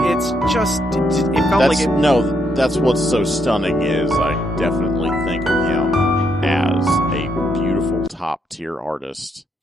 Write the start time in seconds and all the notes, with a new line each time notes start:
Already playing: B1 D3 B3 D4 F#4 D5 G#5 B5 C#6 D6 F#6
0.42 B1 B5
0.91 E3 G3 C4 G4
1.36 B1 A5
1.84 E3 A3 D4 F#4
2.74 E3 A3 D4 F#4
3.65 E3 A3 D4 F#4
4.11 A1 C#6
4.56 F#3 B3 E4 B4
5.03 F#5 B5
5.09 E6 B6
5.46 F#3 B3 E4 B4 F#6
5.93 G1 D6
6.42 F#3 B3 C#4 B4
6.87 A1 C#6
7.36 F#3 B3 E4 B4